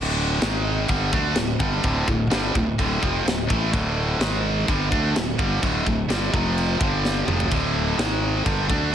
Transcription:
Already playing: fingered electric bass D1, distorted electric guitar D2 A2 D3
0.40 fingered electric bass G#1, distorted electric guitar G#2 D#3 G#3, snare, crash
0.88 fingered electric bass G1, distorted electric guitar G2 D3 G3, kick, crash
1.12 fingered electric bass D2, distorted electric guitar D3 A3 D4, kick
1.35 fingered electric bass D1, distorted electric guitar D2 A2, snare, crash
1.60 fingered electric bass G1, distorted electric guitar G2 D3 G3, kick
1.83 fingered electric bass D1, distorted electric guitar D2 A2 D3, kick, crash
2.07 fingered electric bass D1, distorted electric guitar D2 A2, kick
2.30 fingered electric bass G1, distorted electric guitar G2 D3 G3, snare, crash
2.54 fingered electric bass D1, distorted electric guitar D2 A2, kick
2.78 fingered electric bass D1, distorted electric guitar D2 A2 D3, kick, crash
3.02 fingered electric bass F1, distorted electric guitar F2 C3 F3, kick
3.26 fingered electric bass D1, distorted electric guitar D2 A2, snare, crash
3.48 fingered electric bass A1, distorted electric guitar A2 E3 A3, kick
3.72 fingered electric bass D1, distorted electric guitar D2 A2 D3, kick, crash
4.19 fingered electric bass G#1, distorted electric guitar G#2 D#3 G#3, snare, crash
4.68 fingered electric bass G1, distorted electric guitar G2 D3 G3, kick, crash
4.90 fingered electric bass D2, distorted electric guitar D3 A3 D4, kick
5.15 fingered electric bass D1, distorted electric guitar D2 A2, snare, crash
5.38 fingered electric bass G1, distorted electric guitar G2 D3 G3, kick
5.61 fingered electric bass D1, distorted electric guitar D2 A2 D3, kick, crash
5.86 fingered electric bass D1, distorted electric guitar D2 A2, kick
6.09 fingered electric bass G1, distorted electric guitar G2 D3 G3, snare, crash
6.33 fingered electric bass F1, distorted electric guitar F2 C3 F3, kick
6.58 crash
6.79 fingered electric bass G1, distorted electric guitar G2 D3 G3, kick
7.05 snare
7.26 fingered electric bass F1, distorted electric guitar F2 C3 F3, mid tom
7.40 floor tom
7.49 fingered electric bass D1, distorted electric guitar D2 A2 D3, kick, crash
7.97 fingered electric bass G#1, distorted electric guitar G#2 D#3 G#3, snare, crash
8.44 fingered electric bass G1, distorted electric guitar G2 D3 G3, kick, crash
8.68 fingered electric bass D2, distorted electric guitar D3 A3 D4, kick

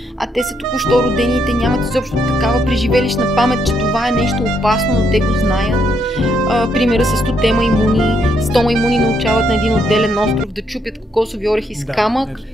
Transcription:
0.39 bandoneon F5
0.64 bandoneon D#5
0.84 grand piano C2 C3 D#3 C4 D4, upright bass C2
0.89 grand piano G4
1.15 bandoneon D5
1.62 grand piano G1 G2 D#3 C4 D4 G4, upright bass G1, bandoneon B4
1.90 bandoneon C5
2.11 upright bass C2, grand piano C2 C3 D#3 C4 D4 G4
2.15 bandoneon D5
2.66 bandoneon C5
2.88 upright bass G1, grand piano G1 G2 D3 G3 B3 G4, bandoneon B4
3.18 bandoneon D5
3.65 grand piano D2 D3 G3 B3 G4, upright bass D2, bandoneon D#5
4.14 grand piano G1 G2 D3 G3 B3, upright bass G1
4.18 grand piano G4, bandoneon F5
4.32 bandoneon G5
4.45 bandoneon F5
4.71 bandoneon E5
4.91 upright bass F#1, grand piano F#2 D3 F#3 A3 C4 F#4
5.20 bandoneon D5
5.68 upright bass F#1, grand piano F#2 D3 F#3 A3 C4 F#4, bandoneon B4
6.16 upright bass F#1, grand piano F#2 D3 F#3 A3 C4
6.21 grand piano F#4, bandoneon C5
6.74 bandoneon D5
6.87 bandoneon B4
6.93 upright bass G1, grand piano G1 G2 D#3 G3 C4
6.98 grand piano G4, bandoneon C5
7.24 bandoneon D5
7.37 bandoneon D#5
7.50 bandoneon C5
7.71 upright bass G1, grand piano G1 G2 D#3 G3 C4 G4, bandoneon D5
7.87 bandoneon D#5
7.96 upright bass G1, grand piano G1 G2 D3 G3 B3 F4, bandoneon F5
8.21 upright bass D2, grand piano D2 D3 G3 B3 F4, bandoneon D5
8.36 bandoneon D#5
8.50 bandoneon G#5
8.75 bandoneon G5
8.96 grand piano C2 C3 D#3 G3 C4, upright bass C2
9.01 grand piano G4
9.26 bandoneon F5
9.75 grand piano G1 G2 D#3 G3 C4 G4, upright bass G1, bandoneon D#5
10.23 grand piano C2 C3 D#3 G3 C4 G4, upright bass C2, bandoneon G5
10.39 bandoneon F5

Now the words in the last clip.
а те са току-що родени и те нямат изобщо такава преживелищна памет, че това е нещо опасно, но те го знаят. А, примера с стотема имуни. Стома имуни научават на един отделен остров да чупят кокосови орехи с да, камък ето,